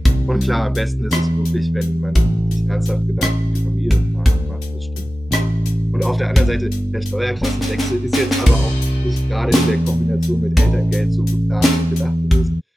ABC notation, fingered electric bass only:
X:1
M:6/8
L:1/8
Q:3/8=57
K:Ddor
V:1 name="Fingered electric bass" clef=bass
C,,3 E,,3 | A,,,3 A,,,3 | D,,3 A,,,3 | G,,,3 G,,,3 |
C,,3 E,,3 | A,,,3 E,,3 |]